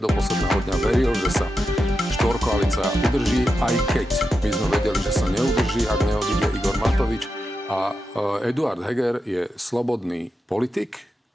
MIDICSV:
0, 0, Header, 1, 6, 480
1, 0, Start_track
1, 0, Tempo, 422535
1, 101, Time_signature, 4, 2, 24, 8
1, 10306, End_track
2, 0, Start_track
2, 0, Title_t, "Analog synth lead"
2, 0, Program_c, 0, 81
2, 101, Note_on_c, 0, 67, 103
2, 228, Note_off_c, 0, 67, 0
2, 342, Note_on_c, 0, 67, 93
2, 594, Note_off_c, 0, 67, 0
2, 821, Note_on_c, 0, 67, 98
2, 1011, Note_off_c, 0, 67, 0
2, 1182, Note_on_c, 0, 67, 94
2, 1371, Note_off_c, 0, 67, 0
2, 1541, Note_on_c, 0, 67, 97
2, 1731, Note_off_c, 0, 67, 0
2, 1902, Note_on_c, 0, 67, 95
2, 2154, Note_off_c, 0, 67, 0
2, 2382, Note_on_c, 0, 62, 97
2, 2634, Note_off_c, 0, 62, 0
2, 2861, Note_on_c, 0, 62, 96
2, 3051, Note_off_c, 0, 62, 0
2, 3222, Note_on_c, 0, 62, 103
2, 3411, Note_off_c, 0, 62, 0
2, 3582, Note_on_c, 0, 62, 96
2, 3771, Note_off_c, 0, 62, 0
2, 3942, Note_on_c, 0, 72, 103
2, 4068, Note_off_c, 0, 72, 0
2, 4181, Note_on_c, 0, 72, 91
2, 4434, Note_off_c, 0, 72, 0
2, 4662, Note_on_c, 0, 74, 95
2, 4851, Note_off_c, 0, 74, 0
2, 5022, Note_on_c, 0, 72, 101
2, 5211, Note_off_c, 0, 72, 0
2, 5381, Note_on_c, 0, 72, 97
2, 5571, Note_off_c, 0, 72, 0
2, 5741, Note_on_c, 0, 72, 99
2, 5994, Note_off_c, 0, 72, 0
2, 6222, Note_on_c, 0, 69, 100
2, 6474, Note_off_c, 0, 69, 0
2, 6702, Note_on_c, 0, 72, 102
2, 6891, Note_off_c, 0, 72, 0
2, 7062, Note_on_c, 0, 74, 99
2, 7251, Note_off_c, 0, 74, 0
2, 7421, Note_on_c, 0, 77, 93
2, 7611, Note_off_c, 0, 77, 0
2, 7782, Note_on_c, 0, 79, 93
2, 7960, Note_off_c, 0, 79, 0
2, 10306, End_track
3, 0, Start_track
3, 0, Title_t, "String section"
3, 0, Program_c, 1, 48
3, 102, Note_on_c, 1, 62, 76
3, 634, Note_on_c, 1, 67, 75
3, 1149, Note_on_c, 1, 79, 87
3, 3942, Note_on_c, 1, 60, 73
3, 4159, Note_on_c, 1, 65, 81
3, 4739, Note_off_c, 1, 67, 0
3, 4841, Note_on_c, 1, 77, 72
3, 5477, Note_off_c, 1, 79, 0
3, 5478, Note_off_c, 1, 62, 0
3, 7781, Note_off_c, 1, 65, 0
3, 7781, Note_off_c, 1, 77, 0
3, 7782, Note_off_c, 1, 60, 0
3, 7782, Note_on_c, 1, 62, 78
3, 7853, Note_on_c, 1, 67, 79
3, 7925, Note_on_c, 1, 79, 78
3, 9656, Note_off_c, 1, 62, 0
3, 9656, Note_off_c, 1, 67, 0
3, 9656, Note_off_c, 1, 79, 0
3, 10306, End_track
4, 0, Start_track
4, 0, Title_t, "Acid bass"
4, 0, Program_c, 2, 38
4, 101, Note_on_c, 2, 55, 104
4, 215, Note_off_c, 2, 55, 0
4, 221, Note_on_c, 2, 55, 77
4, 303, Note_off_c, 2, 55, 0
4, 341, Note_on_c, 2, 53, 104
4, 455, Note_off_c, 2, 53, 0
4, 581, Note_on_c, 2, 55, 104
4, 695, Note_off_c, 2, 55, 0
4, 1061, Note_on_c, 2, 55, 88
4, 1143, Note_off_c, 2, 55, 0
4, 1301, Note_on_c, 2, 55, 110
4, 1350, Note_off_c, 2, 55, 0
4, 1421, Note_on_c, 2, 53, 77
4, 1503, Note_off_c, 2, 53, 0
4, 1781, Note_on_c, 2, 56, 77
4, 1863, Note_off_c, 2, 56, 0
4, 2021, Note_on_c, 2, 55, 104
4, 2135, Note_off_c, 2, 55, 0
4, 2141, Note_on_c, 2, 55, 78
4, 2223, Note_off_c, 2, 55, 0
4, 2261, Note_on_c, 2, 53, 103
4, 2375, Note_off_c, 2, 53, 0
4, 2501, Note_on_c, 2, 55, 102
4, 2615, Note_off_c, 2, 55, 0
4, 2981, Note_on_c, 2, 55, 84
4, 3063, Note_off_c, 2, 55, 0
4, 3222, Note_on_c, 2, 55, 102
4, 3271, Note_off_c, 2, 55, 0
4, 3341, Note_on_c, 2, 53, 75
4, 3423, Note_off_c, 2, 53, 0
4, 3702, Note_on_c, 2, 56, 78
4, 3784, Note_off_c, 2, 56, 0
4, 3941, Note_on_c, 2, 53, 105
4, 4055, Note_off_c, 2, 53, 0
4, 4061, Note_on_c, 2, 53, 80
4, 4143, Note_off_c, 2, 53, 0
4, 4181, Note_on_c, 2, 52, 102
4, 4295, Note_off_c, 2, 52, 0
4, 4421, Note_on_c, 2, 53, 99
4, 4535, Note_off_c, 2, 53, 0
4, 4901, Note_on_c, 2, 53, 88
4, 4983, Note_off_c, 2, 53, 0
4, 5141, Note_on_c, 2, 53, 104
4, 5191, Note_off_c, 2, 53, 0
4, 5261, Note_on_c, 2, 52, 80
4, 5343, Note_off_c, 2, 52, 0
4, 5621, Note_on_c, 2, 55, 79
4, 5703, Note_off_c, 2, 55, 0
4, 5861, Note_on_c, 2, 53, 106
4, 5975, Note_off_c, 2, 53, 0
4, 5981, Note_on_c, 2, 53, 78
4, 6063, Note_off_c, 2, 53, 0
4, 6101, Note_on_c, 2, 52, 100
4, 6215, Note_off_c, 2, 52, 0
4, 6341, Note_on_c, 2, 53, 97
4, 6455, Note_off_c, 2, 53, 0
4, 6821, Note_on_c, 2, 53, 83
4, 6903, Note_off_c, 2, 53, 0
4, 7061, Note_on_c, 2, 67, 81
4, 7176, Note_off_c, 2, 67, 0
4, 7182, Note_on_c, 2, 53, 74
4, 7263, Note_off_c, 2, 53, 0
4, 7542, Note_on_c, 2, 55, 105
4, 7591, Note_off_c, 2, 55, 0
4, 7782, Note_on_c, 2, 55, 97
4, 8005, Note_off_c, 2, 55, 0
4, 10306, End_track
5, 0, Start_track
5, 0, Title_t, "Analog synth bass"
5, 0, Program_c, 3, 38
5, 222, Note_on_c, 3, 31, 79
5, 288, Note_off_c, 3, 31, 0
5, 462, Note_on_c, 3, 31, 78
5, 528, Note_off_c, 3, 31, 0
5, 821, Note_on_c, 3, 31, 93
5, 888, Note_off_c, 3, 31, 0
5, 941, Note_on_c, 3, 31, 83
5, 1008, Note_off_c, 3, 31, 0
5, 1182, Note_on_c, 3, 31, 77
5, 1248, Note_off_c, 3, 31, 0
5, 1422, Note_on_c, 3, 31, 84
5, 1488, Note_off_c, 3, 31, 0
5, 1782, Note_on_c, 3, 31, 95
5, 1848, Note_off_c, 3, 31, 0
5, 1902, Note_on_c, 3, 31, 80
5, 1968, Note_off_c, 3, 31, 0
5, 2142, Note_on_c, 3, 31, 77
5, 2208, Note_off_c, 3, 31, 0
5, 2381, Note_on_c, 3, 31, 83
5, 2448, Note_off_c, 3, 31, 0
5, 2741, Note_on_c, 3, 36, 95
5, 2808, Note_off_c, 3, 36, 0
5, 2861, Note_on_c, 3, 36, 83
5, 2928, Note_off_c, 3, 36, 0
5, 3102, Note_on_c, 3, 35, 76
5, 3168, Note_off_c, 3, 35, 0
5, 3342, Note_on_c, 3, 35, 84
5, 3408, Note_off_c, 3, 35, 0
5, 3701, Note_on_c, 3, 35, 98
5, 3768, Note_off_c, 3, 35, 0
5, 3822, Note_on_c, 3, 35, 79
5, 3888, Note_off_c, 3, 35, 0
5, 4062, Note_on_c, 3, 29, 78
5, 4128, Note_off_c, 3, 29, 0
5, 4301, Note_on_c, 3, 29, 81
5, 4368, Note_off_c, 3, 29, 0
5, 4661, Note_on_c, 3, 29, 93
5, 4728, Note_off_c, 3, 29, 0
5, 4781, Note_on_c, 3, 29, 84
5, 4848, Note_off_c, 3, 29, 0
5, 5022, Note_on_c, 3, 31, 79
5, 5088, Note_off_c, 3, 31, 0
5, 5262, Note_on_c, 3, 31, 85
5, 5328, Note_off_c, 3, 31, 0
5, 5622, Note_on_c, 3, 29, 96
5, 5688, Note_off_c, 3, 29, 0
5, 5742, Note_on_c, 3, 29, 83
5, 5808, Note_off_c, 3, 29, 0
5, 5981, Note_on_c, 3, 29, 76
5, 6048, Note_off_c, 3, 29, 0
5, 6222, Note_on_c, 3, 29, 78
5, 6288, Note_off_c, 3, 29, 0
5, 6582, Note_on_c, 3, 33, 91
5, 6648, Note_off_c, 3, 33, 0
5, 6702, Note_on_c, 3, 33, 87
5, 6768, Note_off_c, 3, 33, 0
5, 6942, Note_on_c, 3, 33, 79
5, 7008, Note_off_c, 3, 33, 0
5, 7182, Note_on_c, 3, 33, 84
5, 7249, Note_off_c, 3, 33, 0
5, 7542, Note_on_c, 3, 29, 98
5, 7609, Note_off_c, 3, 29, 0
5, 7662, Note_on_c, 3, 29, 78
5, 7729, Note_off_c, 3, 29, 0
5, 7781, Note_on_c, 3, 31, 104
5, 8005, Note_off_c, 3, 31, 0
5, 10306, End_track
6, 0, Start_track
6, 0, Title_t, "Drums"
6, 101, Note_on_c, 9, 36, 122
6, 102, Note_on_c, 9, 42, 79
6, 102, Note_on_c, 9, 76, 36
6, 215, Note_off_c, 9, 36, 0
6, 215, Note_off_c, 9, 42, 0
6, 215, Note_off_c, 9, 76, 0
6, 221, Note_on_c, 9, 42, 38
6, 335, Note_off_c, 9, 42, 0
6, 341, Note_on_c, 9, 46, 111
6, 341, Note_on_c, 9, 51, 82
6, 455, Note_off_c, 9, 46, 0
6, 455, Note_off_c, 9, 51, 0
6, 461, Note_on_c, 9, 42, 57
6, 575, Note_off_c, 9, 42, 0
6, 581, Note_on_c, 9, 36, 116
6, 581, Note_on_c, 9, 39, 127
6, 581, Note_on_c, 9, 42, 89
6, 581, Note_on_c, 9, 76, 82
6, 695, Note_off_c, 9, 36, 0
6, 695, Note_off_c, 9, 39, 0
6, 695, Note_off_c, 9, 42, 0
6, 695, Note_off_c, 9, 76, 0
6, 701, Note_on_c, 9, 42, 37
6, 815, Note_off_c, 9, 42, 0
6, 821, Note_on_c, 9, 46, 106
6, 821, Note_on_c, 9, 51, 83
6, 935, Note_off_c, 9, 46, 0
6, 935, Note_off_c, 9, 51, 0
6, 941, Note_on_c, 9, 42, 58
6, 941, Note_on_c, 9, 76, 39
6, 1055, Note_off_c, 9, 42, 0
6, 1055, Note_off_c, 9, 76, 0
6, 1061, Note_on_c, 9, 36, 123
6, 1061, Note_on_c, 9, 42, 82
6, 1175, Note_off_c, 9, 36, 0
6, 1175, Note_off_c, 9, 42, 0
6, 1181, Note_on_c, 9, 42, 40
6, 1295, Note_off_c, 9, 42, 0
6, 1301, Note_on_c, 9, 46, 104
6, 1301, Note_on_c, 9, 51, 75
6, 1415, Note_off_c, 9, 46, 0
6, 1415, Note_off_c, 9, 51, 0
6, 1421, Note_on_c, 9, 42, 55
6, 1421, Note_on_c, 9, 76, 74
6, 1535, Note_off_c, 9, 42, 0
6, 1535, Note_off_c, 9, 76, 0
6, 1541, Note_on_c, 9, 36, 119
6, 1541, Note_on_c, 9, 39, 127
6, 1541, Note_on_c, 9, 42, 87
6, 1654, Note_off_c, 9, 39, 0
6, 1654, Note_off_c, 9, 42, 0
6, 1655, Note_off_c, 9, 36, 0
6, 1781, Note_on_c, 9, 46, 108
6, 1781, Note_on_c, 9, 51, 80
6, 1781, Note_on_c, 9, 76, 40
6, 1895, Note_off_c, 9, 46, 0
6, 1895, Note_off_c, 9, 51, 0
6, 1895, Note_off_c, 9, 76, 0
6, 1901, Note_on_c, 9, 42, 55
6, 2015, Note_off_c, 9, 42, 0
6, 2021, Note_on_c, 9, 36, 125
6, 2021, Note_on_c, 9, 42, 78
6, 2135, Note_off_c, 9, 36, 0
6, 2135, Note_off_c, 9, 42, 0
6, 2141, Note_on_c, 9, 42, 38
6, 2255, Note_off_c, 9, 42, 0
6, 2261, Note_on_c, 9, 46, 115
6, 2261, Note_on_c, 9, 51, 81
6, 2261, Note_on_c, 9, 76, 80
6, 2375, Note_off_c, 9, 46, 0
6, 2375, Note_off_c, 9, 51, 0
6, 2375, Note_off_c, 9, 76, 0
6, 2381, Note_on_c, 9, 42, 59
6, 2495, Note_off_c, 9, 42, 0
6, 2501, Note_on_c, 9, 36, 127
6, 2501, Note_on_c, 9, 39, 127
6, 2501, Note_on_c, 9, 42, 86
6, 2615, Note_off_c, 9, 36, 0
6, 2615, Note_off_c, 9, 39, 0
6, 2615, Note_off_c, 9, 42, 0
6, 2621, Note_on_c, 9, 46, 64
6, 2621, Note_on_c, 9, 76, 39
6, 2735, Note_off_c, 9, 46, 0
6, 2735, Note_off_c, 9, 76, 0
6, 2741, Note_on_c, 9, 46, 114
6, 2741, Note_on_c, 9, 51, 80
6, 2855, Note_off_c, 9, 46, 0
6, 2855, Note_off_c, 9, 51, 0
6, 2861, Note_on_c, 9, 42, 59
6, 2975, Note_off_c, 9, 42, 0
6, 2981, Note_on_c, 9, 36, 127
6, 2981, Note_on_c, 9, 42, 81
6, 3095, Note_off_c, 9, 36, 0
6, 3095, Note_off_c, 9, 42, 0
6, 3101, Note_on_c, 9, 42, 39
6, 3101, Note_on_c, 9, 76, 76
6, 3215, Note_off_c, 9, 42, 0
6, 3215, Note_off_c, 9, 76, 0
6, 3221, Note_on_c, 9, 46, 105
6, 3221, Note_on_c, 9, 51, 76
6, 3335, Note_off_c, 9, 46, 0
6, 3335, Note_off_c, 9, 51, 0
6, 3341, Note_on_c, 9, 42, 53
6, 3455, Note_off_c, 9, 42, 0
6, 3461, Note_on_c, 9, 36, 127
6, 3461, Note_on_c, 9, 39, 127
6, 3461, Note_on_c, 9, 42, 81
6, 3461, Note_on_c, 9, 76, 40
6, 3575, Note_off_c, 9, 36, 0
6, 3575, Note_off_c, 9, 39, 0
6, 3575, Note_off_c, 9, 42, 0
6, 3575, Note_off_c, 9, 76, 0
6, 3701, Note_on_c, 9, 46, 116
6, 3701, Note_on_c, 9, 51, 78
6, 3815, Note_off_c, 9, 46, 0
6, 3815, Note_off_c, 9, 51, 0
6, 3821, Note_on_c, 9, 42, 55
6, 3935, Note_off_c, 9, 42, 0
6, 3941, Note_on_c, 9, 36, 125
6, 3941, Note_on_c, 9, 42, 74
6, 3941, Note_on_c, 9, 76, 76
6, 3946, Note_on_c, 9, 70, 50
6, 4055, Note_off_c, 9, 36, 0
6, 4055, Note_off_c, 9, 42, 0
6, 4055, Note_off_c, 9, 76, 0
6, 4057, Note_off_c, 9, 70, 0
6, 4057, Note_on_c, 9, 70, 27
6, 4062, Note_on_c, 9, 42, 36
6, 4171, Note_off_c, 9, 70, 0
6, 4175, Note_off_c, 9, 42, 0
6, 4182, Note_on_c, 9, 46, 122
6, 4182, Note_on_c, 9, 51, 78
6, 4185, Note_on_c, 9, 70, 88
6, 4295, Note_off_c, 9, 46, 0
6, 4295, Note_off_c, 9, 51, 0
6, 4298, Note_off_c, 9, 70, 0
6, 4302, Note_on_c, 9, 42, 55
6, 4302, Note_on_c, 9, 76, 42
6, 4304, Note_on_c, 9, 70, 43
6, 4415, Note_off_c, 9, 42, 0
6, 4415, Note_off_c, 9, 76, 0
6, 4418, Note_off_c, 9, 70, 0
6, 4421, Note_on_c, 9, 36, 127
6, 4422, Note_on_c, 9, 39, 127
6, 4422, Note_on_c, 9, 42, 82
6, 4422, Note_on_c, 9, 70, 62
6, 4531, Note_off_c, 9, 70, 0
6, 4531, Note_on_c, 9, 70, 29
6, 4535, Note_off_c, 9, 36, 0
6, 4535, Note_off_c, 9, 39, 0
6, 4535, Note_off_c, 9, 42, 0
6, 4542, Note_on_c, 9, 42, 36
6, 4645, Note_off_c, 9, 70, 0
6, 4655, Note_off_c, 9, 42, 0
6, 4661, Note_on_c, 9, 46, 118
6, 4661, Note_on_c, 9, 51, 73
6, 4667, Note_on_c, 9, 70, 96
6, 4775, Note_off_c, 9, 46, 0
6, 4775, Note_off_c, 9, 51, 0
6, 4780, Note_off_c, 9, 70, 0
6, 4782, Note_on_c, 9, 42, 55
6, 4782, Note_on_c, 9, 76, 83
6, 4786, Note_on_c, 9, 70, 39
6, 4895, Note_off_c, 9, 42, 0
6, 4895, Note_off_c, 9, 76, 0
6, 4900, Note_off_c, 9, 70, 0
6, 4901, Note_on_c, 9, 36, 127
6, 4901, Note_on_c, 9, 42, 78
6, 4906, Note_on_c, 9, 70, 59
6, 5015, Note_off_c, 9, 36, 0
6, 5015, Note_off_c, 9, 42, 0
6, 5017, Note_off_c, 9, 70, 0
6, 5017, Note_on_c, 9, 70, 28
6, 5021, Note_on_c, 9, 42, 36
6, 5131, Note_off_c, 9, 70, 0
6, 5135, Note_off_c, 9, 42, 0
6, 5137, Note_on_c, 9, 70, 94
6, 5142, Note_on_c, 9, 46, 112
6, 5142, Note_on_c, 9, 51, 73
6, 5142, Note_on_c, 9, 76, 39
6, 5251, Note_off_c, 9, 70, 0
6, 5255, Note_off_c, 9, 46, 0
6, 5255, Note_off_c, 9, 51, 0
6, 5255, Note_off_c, 9, 76, 0
6, 5262, Note_on_c, 9, 42, 52
6, 5264, Note_on_c, 9, 70, 46
6, 5375, Note_off_c, 9, 42, 0
6, 5378, Note_off_c, 9, 70, 0
6, 5381, Note_on_c, 9, 36, 127
6, 5382, Note_on_c, 9, 39, 127
6, 5382, Note_on_c, 9, 42, 79
6, 5382, Note_on_c, 9, 70, 53
6, 5495, Note_off_c, 9, 36, 0
6, 5495, Note_off_c, 9, 39, 0
6, 5495, Note_off_c, 9, 42, 0
6, 5496, Note_off_c, 9, 70, 0
6, 5501, Note_on_c, 9, 70, 29
6, 5615, Note_off_c, 9, 70, 0
6, 5621, Note_on_c, 9, 46, 112
6, 5621, Note_on_c, 9, 51, 78
6, 5621, Note_on_c, 9, 76, 80
6, 5625, Note_on_c, 9, 70, 106
6, 5735, Note_off_c, 9, 46, 0
6, 5735, Note_off_c, 9, 51, 0
6, 5735, Note_off_c, 9, 76, 0
6, 5739, Note_off_c, 9, 70, 0
6, 5741, Note_on_c, 9, 42, 53
6, 5741, Note_on_c, 9, 70, 40
6, 5855, Note_off_c, 9, 42, 0
6, 5855, Note_off_c, 9, 70, 0
6, 5861, Note_on_c, 9, 36, 121
6, 5861, Note_on_c, 9, 42, 77
6, 5863, Note_on_c, 9, 70, 54
6, 5975, Note_off_c, 9, 36, 0
6, 5975, Note_off_c, 9, 42, 0
6, 5976, Note_off_c, 9, 70, 0
6, 5981, Note_on_c, 9, 42, 36
6, 5981, Note_on_c, 9, 76, 42
6, 5984, Note_on_c, 9, 70, 28
6, 6095, Note_off_c, 9, 42, 0
6, 6095, Note_off_c, 9, 76, 0
6, 6096, Note_off_c, 9, 70, 0
6, 6096, Note_on_c, 9, 70, 89
6, 6101, Note_on_c, 9, 46, 115
6, 6101, Note_on_c, 9, 51, 84
6, 6210, Note_off_c, 9, 70, 0
6, 6215, Note_off_c, 9, 46, 0
6, 6215, Note_off_c, 9, 51, 0
6, 6217, Note_on_c, 9, 70, 43
6, 6221, Note_on_c, 9, 42, 54
6, 6331, Note_off_c, 9, 70, 0
6, 6335, Note_off_c, 9, 42, 0
6, 6341, Note_on_c, 9, 36, 126
6, 6341, Note_on_c, 9, 39, 127
6, 6341, Note_on_c, 9, 42, 87
6, 6344, Note_on_c, 9, 70, 52
6, 6455, Note_off_c, 9, 36, 0
6, 6455, Note_off_c, 9, 39, 0
6, 6455, Note_off_c, 9, 42, 0
6, 6457, Note_off_c, 9, 70, 0
6, 6458, Note_on_c, 9, 70, 27
6, 6461, Note_on_c, 9, 46, 62
6, 6461, Note_on_c, 9, 76, 80
6, 6572, Note_off_c, 9, 70, 0
6, 6575, Note_off_c, 9, 46, 0
6, 6575, Note_off_c, 9, 76, 0
6, 6581, Note_on_c, 9, 46, 113
6, 6581, Note_on_c, 9, 51, 78
6, 6588, Note_on_c, 9, 70, 104
6, 6695, Note_off_c, 9, 46, 0
6, 6695, Note_off_c, 9, 51, 0
6, 6701, Note_off_c, 9, 70, 0
6, 6701, Note_on_c, 9, 42, 54
6, 6702, Note_on_c, 9, 70, 41
6, 6815, Note_off_c, 9, 42, 0
6, 6815, Note_off_c, 9, 70, 0
6, 6818, Note_on_c, 9, 70, 52
6, 6821, Note_on_c, 9, 36, 127
6, 6821, Note_on_c, 9, 42, 74
6, 6821, Note_on_c, 9, 76, 43
6, 6931, Note_off_c, 9, 70, 0
6, 6935, Note_off_c, 9, 36, 0
6, 6935, Note_off_c, 9, 42, 0
6, 6935, Note_off_c, 9, 76, 0
6, 6941, Note_on_c, 9, 42, 36
6, 6945, Note_on_c, 9, 70, 28
6, 7055, Note_off_c, 9, 42, 0
6, 7059, Note_off_c, 9, 70, 0
6, 7061, Note_on_c, 9, 46, 107
6, 7061, Note_on_c, 9, 51, 76
6, 7073, Note_on_c, 9, 70, 106
6, 7175, Note_off_c, 9, 46, 0
6, 7175, Note_off_c, 9, 51, 0
6, 7179, Note_off_c, 9, 70, 0
6, 7179, Note_on_c, 9, 70, 47
6, 7181, Note_on_c, 9, 42, 51
6, 7293, Note_off_c, 9, 70, 0
6, 7295, Note_off_c, 9, 42, 0
6, 7298, Note_on_c, 9, 70, 57
6, 7301, Note_on_c, 9, 36, 127
6, 7301, Note_on_c, 9, 39, 121
6, 7301, Note_on_c, 9, 42, 75
6, 7301, Note_on_c, 9, 76, 83
6, 7412, Note_off_c, 9, 70, 0
6, 7415, Note_off_c, 9, 36, 0
6, 7415, Note_off_c, 9, 39, 0
6, 7415, Note_off_c, 9, 42, 0
6, 7415, Note_off_c, 9, 76, 0
6, 7423, Note_on_c, 9, 70, 26
6, 7536, Note_off_c, 9, 70, 0
6, 7542, Note_on_c, 9, 46, 111
6, 7542, Note_on_c, 9, 51, 80
6, 7544, Note_on_c, 9, 70, 100
6, 7655, Note_off_c, 9, 46, 0
6, 7655, Note_off_c, 9, 51, 0
6, 7657, Note_off_c, 9, 70, 0
6, 7662, Note_on_c, 9, 42, 51
6, 7662, Note_on_c, 9, 76, 40
6, 7663, Note_on_c, 9, 70, 41
6, 7775, Note_off_c, 9, 42, 0
6, 7775, Note_off_c, 9, 76, 0
6, 7777, Note_off_c, 9, 70, 0
6, 7781, Note_on_c, 9, 36, 102
6, 7781, Note_on_c, 9, 38, 107
6, 7781, Note_on_c, 9, 39, 88
6, 7895, Note_off_c, 9, 36, 0
6, 7895, Note_off_c, 9, 38, 0
6, 7895, Note_off_c, 9, 39, 0
6, 10306, End_track
0, 0, End_of_file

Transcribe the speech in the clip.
Do posledného dňa veril, že sa štvorkoalícia udrží, aj keď my sme vedeli, že sa neudrží, ak neodíde Igor Matovič. A e, Eduard Heger je slobodný politik, e,